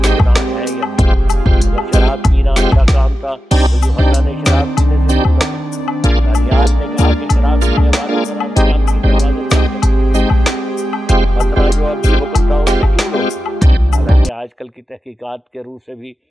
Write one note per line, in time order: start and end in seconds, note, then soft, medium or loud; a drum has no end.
0.00 0.13 G#1 loud
0.00 0.96 G#3 medium
0.00 0.19 G#3 medium
0.00 0.96 C4 medium
0.00 0.19 C4 medium
0.00 0.19 D#4 medium
0.00 2.84 G4 medium
0.00 snare medium
0.00 closed hi-hat soft
0.00 cabasa medium
0.04 0.19 G4 medium
0.19 0.33 A#1 medium
0.19 kick loud
0.19 high woodblock medium
0.35 cross-stick medium
0.35 snare loud
0.35 closed hi-hat medium
0.67 closed hi-hat medium
0.67 cabasa medium
0.82 high woodblock medium
0.98 1.40 F1 loud
0.98 1.13 G#3 loud
0.98 2.86 G#3 medium
0.98 1.13 C4 medium
0.98 2.86 F4 medium
0.98 1.14 F4 medium
0.98 1.14 G4 loud
0.98 kick loud
0.98 closed hi-hat medium
1.30 closed hi-hat soft
1.30 cabasa medium
1.30 high woodblock medium
1.46 1.73 F1 loud
1.46 1.61 G#3 medium
1.46 1.61 C4 medium
1.46 1.61 F4 medium
1.46 1.61 G4 medium
1.46 kick medium
1.61 closed hi-hat medium
1.78 high woodblock medium
1.93 2.07 G#1 medium
1.93 2.08 G#3 medium
1.93 2.08 C4 medium
1.93 2.08 F4 medium
1.93 2.08 G4 medium
1.93 closed hi-hat medium
1.93 cabasa medium
2.24 2.66 F1 loud
2.24 kick loud
2.24 closed hi-hat medium
2.24 high woodblock medium
2.56 2.71 G#3 medium
2.56 2.71 C4 medium
2.56 2.71 F4 medium
2.56 2.71 G4 medium
2.56 snare medium
2.56 closed hi-hat soft
2.56 cabasa medium
2.72 2.86 G1 medium
2.72 kick medium
2.72 high woodblock medium
2.88 kick loud
2.88 snare medium
3.51 3.92 C2 loud
3.51 6.01 D#3 medium
3.51 3.66 C4 medium
3.51 6.01 C4 medium
3.51 8.52 D4 medium
3.51 3.66 D4 medium
3.51 3.66 D#4 medium
3.51 3.66 G4 loud
3.51 closed hi-hat medium
3.51 crash medium
3.82 cabasa medium
3.82 high woodblock medium
3.98 4.26 C2 loud
3.98 4.13 C4 medium
3.98 4.13 D4 medium
3.98 4.13 D#4 medium
3.98 4.14 G4 medium
4.14 closed hi-hat medium
4.46 4.60 D#2 loud
4.46 4.61 C4 medium
4.46 4.61 D4 medium
4.46 4.61 D#4 medium
4.46 4.61 G4 medium
4.46 snare loud
4.46 cabasa medium
4.77 5.18 C2 loud
4.77 closed hi-hat medium
4.77 high woodblock medium
5.09 5.24 C4 medium
5.09 5.24 D4 medium
5.09 5.24 D#4 medium
5.09 5.24 G4 medium
5.09 cabasa medium
5.25 5.39 D2 medium
5.25 high woodblock medium
5.41 cross-stick medium
5.41 snare loud
5.41 closed hi-hat medium
5.72 cabasa medium
5.88 high woodblock medium
6.04 6.45 A#1 loud
6.04 13.58 G#3 medium
6.04 6.19 A#3 medium
6.04 8.54 A#3 medium
6.04 6.19 D4 medium
6.04 6.19 F4 medium
6.04 6.19 G#4 loud
6.04 closed hi-hat medium
6.35 cabasa medium
6.35 high woodblock medium
6.51 6.79 A#1 loud
6.51 6.66 A#3 medium
6.51 6.66 D4 medium
6.51 6.66 F4 medium
6.51 6.66 G#4 medium
6.67 closed hi-hat medium
6.98 7.12 D2 medium
6.98 7.13 A#3 medium
6.98 7.13 D4 medium
6.98 7.14 F4 medium
6.98 7.14 G#4 medium
6.98 cabasa medium
7.29 7.71 A#1 loud
7.29 closed hi-hat medium
7.29 high woodblock medium
7.61 7.76 A#3 medium
7.61 7.76 D4 medium
7.61 7.77 F4 medium
7.61 7.77 G#4 medium
7.61 cabasa medium
7.77 7.91 C2 medium
7.77 high woodblock medium
7.93 cross-stick medium
7.93 snare loud
7.93 closed hi-hat medium
8.09 8.24 A#3 medium
8.09 8.24 D4 medium
8.09 8.24 F4 medium
8.09 8.24 G#4 medium
8.25 cabasa medium
8.40 high woodblock medium
8.56 8.97 G#1 loud
8.56 8.71 G#3 loud
8.56 11.06 C4 medium
8.56 8.71 C4 medium
8.56 8.71 D#4 medium
8.56 13.58 G4 medium
8.56 8.71 G4 loud
8.56 closed hi-hat medium
8.88 cabasa medium
8.88 high woodblock medium
9.03 9.31 G#1 loud
9.03 9.19 G#3 medium
9.03 9.19 C4 medium
9.03 9.19 D#4 medium
9.03 9.19 G4 medium
9.19 closed hi-hat medium
9.51 9.65 C2 loud
9.51 9.66 G#3 medium
9.51 9.66 C4 medium
9.51 9.66 D#4 medium
9.51 9.66 G4 medium
9.51 snare loud
9.51 cabasa medium
9.82 10.24 G#1 loud
9.82 closed hi-hat medium
9.82 high woodblock medium
10.14 10.29 G#3 medium
10.14 10.29 C4 medium
10.14 10.29 D#4 medium
10.14 10.29 G4 medium
10.14 cabasa medium
10.30 10.44 A#1 medium
10.30 high woodblock medium
10.46 cross-stick medium
10.46 snare loud
10.46 closed hi-hat medium
10.78 cabasa medium
10.93 high woodblock medium
11.09 11.50 F1 loud
11.09 11.24 G#3 loud
11.09 11.24 C4 medium
11.09 13.59 F4 medium
11.09 11.24 F4 medium
11.09 11.24 G4 loud
11.09 closed hi-hat medium
11.40 cabasa medium
11.40 high woodblock medium
11.56 11.84 F1 medium
11.56 11.71 G#3 medium
11.56 11.71 C4 medium
11.56 11.71 F4 medium
11.56 11.71 G4 medium
11.72 closed hi-hat medium
12.03 12.18 G#1 medium
12.03 12.19 G#3 medium
12.03 12.19 C4 medium
12.03 12.19 F4 medium
12.03 12.19 G4 medium
12.03 cabasa medium
12.35 12.76 F1 loud
12.35 closed hi-hat medium
12.35 high woodblock medium
12.66 12.82 G#3 medium
12.66 12.82 C4 medium
12.66 12.82 F4 medium
12.66 12.82 G4 medium
12.66 snare medium
12.66 cabasa medium
12.82 12.96 G1 medium
12.82 high woodblock medium
12.99 cross-stick medium
12.99 snare loud
12.99 closed hi-hat medium
13.14 13.29 G#3 medium
13.14 13.29 C4 medium
13.14 13.29 F4 medium
13.14 13.29 G4 medium
13.30 cabasa medium
13.46 high woodblock medium
13.61 14.03 C2 loud
13.61 14.29 D#3 medium
13.61 13.76 C4 medium
13.61 14.29 C4 medium
13.61 13.76 D4 medium
13.61 14.29 D4 medium
13.61 13.76 D#4 medium
13.61 13.77 G4 loud
13.61 kick loud
13.61 closed hi-hat medium
13.93 cabasa medium
13.93 high woodblock medium
14.09 14.29 C2 loud
14.09 14.24 C4 medium
14.09 14.24 D4 medium
14.09 14.24 D#4 medium
14.09 14.24 G4 medium
14.09 kick medium
14.25 closed hi-hat medium